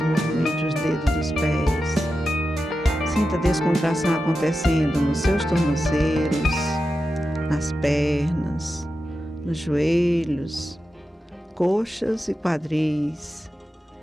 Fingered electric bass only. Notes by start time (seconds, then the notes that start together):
Already playing: D#3
1.06 D#2
1.36 D#2
1.67 D#2
2.86 D#2
3.46 D#3
4.65 D#2
4.96 D#2
5.25 D#2
6.45 D#2